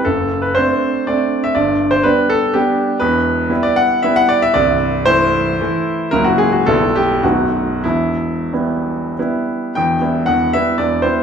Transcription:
0.05 F#1 F#2 A4
0.42 B4
0.55 A3 C4 D4 C5
1.07 A3 C4 D4 D5
1.44 E5
1.55 G1 G2 D5
1.91 C5
2.03 G3 B3 D4 B4
2.30 A4
2.53 G3 B3 D4 G4
3.00 E1 E2 B4
3.50 G3 B3 E4
3.63 D5
3.76 F#5
4.03 G3 B3 E4 E5
4.16 F#5
4.29 D5
4.42 E5
4.54 C1 C2 D5
5.06 E3 A3 E4 C5
5.61 E3 A3 E4
6.11 C#1 C#2 F#3 A#3 E4 A#4
6.24 F#4
6.38 G#4
6.52 F#4
6.66 B0 B1 G3 B3 E4 A4
6.96 G4
7.23 B0 B1 A3 B3 D#4 F#4
7.84 E1 E2 E4
8.53 G3 B3 E4
9.19 G3 B3 E4
9.75 E1 E2 G5
10.01 G3 B3 E4
10.26 E1 E2 F#5
10.53 G3 B3 E4 E5
10.78 E1 E2 D5
11.02 G3 B3 E4 C5

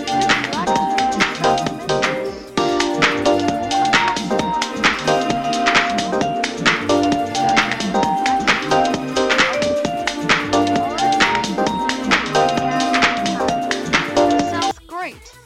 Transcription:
Already playing: A#3 D4 F4 G4 A4 F5
0.07 F1 G5, open hi-hat
0.21 closed hi-hat, cabasa
0.30 kick, clap, cabasa
0.44 finger snap, closed hi-hat, cabasa
0.53 C2 A#3 C4 D#4 G4, kick, open hi-hat
0.67 G4 A#4 C5 D#5 G5 A#5, cabasa
0.76 C2 G5, kick, closed hi-hat, cabasa
0.90 G5, cabasa
0.98 finger snap, open hi-hat
1.12 C2, cabasa
1.17 D#6
1.21 kick, clap, cabasa
1.35 G1, open hi-hat, cabasa
1.44 G4 A#4 C5 D#5 F5 G5, open hi-hat
1.58 closed hi-hat, cabasa
1.66 G1, kick, closed hi-hat, swell, cabasa
1.80 G1, cabasa
1.89 G4 A#4 C5 D#5 G5, open hi-hat
2.03 C5, clap, closed hi-hat, cabasa
2.57 G1 A#3 D4 F4 G4 A#4 D5 F5 A5, kick, closed hi-hat, crash, cabasa
2.71 cabasa
2.80 finger snap, open hi-hat, cabasa
2.94 G1, cabasa
3.03 kick, clap, cabasa
3.17 G2 F5, cabasa
3.26 D4 F4 G4 A#4 D5 F5, open hi-hat, cabasa
3.40 F5, closed hi-hat, cabasa
3.48 kick, closed hi-hat, cabasa
3.63 cabasa
3.71 F1 G5, open hi-hat, cabasa
3.85 closed hi-hat, cabasa
3.94 A#5, kick, clap, cabasa
4.08 finger snap, closed hi-hat, cabasa
4.16 C2 C4 D4 D#4 G4, kick, open hi-hat, cabasa
4.30 G4 A#4 C5 D#5 G5, cabasa
4.39 C2 A#5, kick, closed hi-hat, cabasa
4.53 cabasa
4.62 D#6, finger snap, open hi-hat, cabasa
4.76 C2, cabasa
4.84 kick, clap, cabasa
4.99 G1, open hi-hat, cabasa
5.07 G4 A#4 C5 D#5 F5 G5, open hi-hat, cabasa
5.21 F5, closed hi-hat, cabasa
5.30 kick, closed hi-hat, cabasa
5.44 F5, cabasa
5.53 open hi-hat, cabasa
5.67 clap, closed hi-hat, cabasa
5.76 kick, clap, cabasa
5.90 C2, closed hi-hat, cabasa
5.98 finger snap, kick, open hi-hat, cabasa
6.12 G4 A#4 C5 D#5 G5, cabasa
6.21 G1 D4 F4 A4 F5, kick, closed hi-hat, cabasa
6.35 cabasa
6.44 finger snap, open hi-hat, cabasa
6.57 G1, cabasa
6.67 kick, clap, cabasa
6.80 G2, cabasa
6.89 D4 F4 G4 A#4 D5 F5, open hi-hat, cabasa
7.03 F5, closed hi-hat, cabasa
7.12 kick, closed hi-hat, cabasa
7.26 cabasa
7.35 F1 G5, open hi-hat, cabasa
7.49 closed hi-hat, cabasa
7.57 kick, clap, cabasa
7.71 finger snap, closed hi-hat, cabasa
7.80 C2 C4 D#4 G4, kick, open hi-hat, cabasa
7.94 G4 A#4 C5 D#5 G5 A#5, cabasa
8.03 C2 G5, kick, closed hi-hat, cabasa
8.17 G5, cabasa
8.26 finger snap, open hi-hat, cabasa
8.40 C2, cabasa
8.48 kick, clap, cabasa
8.58 D#6, cabasa
8.62 G1, open hi-hat
8.71 G4 A#4 C5 D#5 F5 G5, open hi-hat, cabasa
8.84 closed hi-hat, cabasa
8.94 kick, closed hi-hat, cabasa
9.08 cabasa
9.16 G4 A#4 C5 D#5 G5, open hi-hat, cabasa
9.31 C5, clap, closed hi-hat, cabasa
9.39 C5, kick, clap, cabasa
9.53 D5, closed hi-hat, cabasa
9.62 F2 D5, finger snap, kick, open hi-hat, cabasa
9.77 cabasa
9.85 G1 A#3 D4 F4 A4 F5, kick, closed hi-hat, cabasa
9.99 cabasa
10.07 finger snap, open hi-hat, cabasa
10.21 G1, cabasa
10.30 kick, clap, cabasa
10.44 G2, cabasa
10.53 D4 F4 G4 A#4 D5 F5, open hi-hat, cabasa
10.57 F5
10.67 F5, closed hi-hat, cabasa
10.76 kick, closed hi-hat, cabasa
10.90 cabasa
10.98 F1 G5, open hi-hat, cabasa
11.12 closed hi-hat, cabasa
11.21 A#5, kick, clap, cabasa
11.35 finger snap, closed hi-hat, cabasa
11.44 C2 C4 D#4 G4, kick, open hi-hat, cabasa
11.57 G4 A#4 C5 D#5 G5, cabasa
11.67 C2 A#5, kick, closed hi-hat, cabasa
11.81 cabasa
11.89 finger snap, open hi-hat, cabasa
12.03 C2, cabasa
12.10 D#6, kick, clap, cabasa
12.26 G1, open hi-hat, cabasa
12.35 G4 A#4 C5 D#5 F5 G5, open hi-hat, cabasa
12.48 F5, closed hi-hat, cabasa
12.57 kick, closed hi-hat, cabasa
12.71 F5, cabasa
12.80 open hi-hat, cabasa
12.94 clap, closed hi-hat, cabasa
13.02 kick, clap, cabasa
13.17 C2, closed hi-hat, cabasa
13.26 finger snap, kick, open hi-hat, cabasa
13.40 G4 A#4 C5 D#5 G5, cabasa
13.48 G1 D4 F4 A4 F5, kick, closed hi-hat, cabasa
13.62 G4, cabasa
13.71 finger snap, open hi-hat, cabasa
13.85 G1, cabasa
13.94 kick, clap, cabasa
14.07 G2 F5, cabasa
14.16 D4 F4 G4 A#4 D5 F5, open hi-hat, cabasa
14.30 F5, closed hi-hat, cabasa
14.39 kick, closed hi-hat, cabasa
14.54 cabasa
14.62 F1 G5, open hi-hat, cabasa

